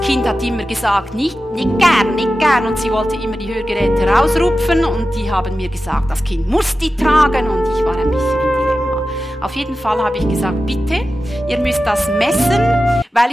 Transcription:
Already playing: upright bass B1, grand piano A3 D4 G4 B4, flugelhorn G4
0.20 grand piano E4 A4 B4
1.35 flugelhorn A4
1.60 grand piano G3 C4
1.64 upright bass G1, grand piano F4
1.71 grand piano A#3
2.71 upright bass F1
3.49 flugelhorn A#4
3.79 upright bass F#1, grand piano G#3 C#4 F#4 A#4
5.92 upright bass F1
6.98 grand piano G3 C4 F4
7.04 grand piano A4, flugelhorn A4
8.05 upright bass C2, grand piano D4 G4
8.12 flugelhorn C5
9.89 flugelhorn B4
10.18 upright bass B1, grand piano E3 A3 D4
10.24 grand piano G4
11.30 flugelhorn D5
11.63 upright bass D2
11.98 upright bass F2
12.30 grand piano D3 G3
12.34 upright bass A#1, grand piano C4
12.39 grand piano F4, flugelhorn F5

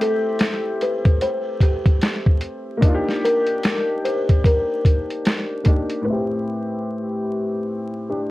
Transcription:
Already playing: upright piano A3 C4 E4 G4
0.01 kalimba A4, closed hi-hat
0.39 finger snap, snare, closed hi-hat
0.81 kalimba B4, closed hi-hat
1.05 kick, closed hi-hat
1.21 kalimba C5, closed hi-hat
1.61 kalimba G4, kick, closed hi-hat
1.86 kick, closed hi-hat
2.01 finger snap, snare, closed hi-hat
2.26 kick
2.41 closed hi-hat
2.77 upright piano A#3 D4
2.82 upright piano D#4, kick, closed hi-hat
2.88 upright piano F4
2.95 upright piano G4
3.09 snare
3.25 kalimba A#4, closed hi-hat
3.47 closed hi-hat
3.64 finger snap, snare, closed hi-hat
4.05 kalimba C5, closed hi-hat
4.29 kick, closed hi-hat
4.45 kalimba A#4, kick, closed hi-hat
4.85 kick, closed hi-hat
5.11 closed hi-hat
5.26 finger snap, snare, closed hi-hat
5.64 upright piano A#3 D4 D#4, kick, closed hi-hat
5.69 upright piano G4
5.89 closed hi-hat
6.01 upright piano A2 B4
6.07 upright piano C4 E4
6.12 upright piano G4
8.09 upright piano D4 G4

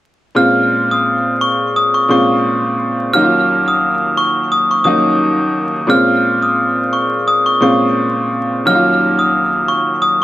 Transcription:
0.35 upright piano A#2 G#3 C4 C#4 F4, glockenspiel F6
0.91 glockenspiel D#6
1.41 glockenspiel C#6
1.76 glockenspiel D#6
1.94 glockenspiel C#6
2.08 upright piano A#2 G#3 C4 C#4 F4, glockenspiel C#6
3.13 upright piano D#2 F#3 A#3 C#4 D#4, glockenspiel F6
3.23 upright piano F4
3.68 glockenspiel D#6
4.17 glockenspiel C#6
4.52 glockenspiel D#6
4.71 glockenspiel C#6
4.84 upright piano D#2 F#3 A#3 C#4 D#4, glockenspiel D#6
5.87 upright piano A#2 G#3 C4 C#4 F4, glockenspiel F6
6.42 glockenspiel D#6
6.93 glockenspiel C#6
7.28 glockenspiel D#6
7.46 glockenspiel C#6
7.60 upright piano A#2 G#3 C4 C#4 F4, glockenspiel C#6
8.65 upright piano D#2 F#3 A#3 C#4 D#4, glockenspiel F6
8.75 upright piano F4
9.19 glockenspiel D#6
9.68 glockenspiel C#6
10.02 glockenspiel D#6

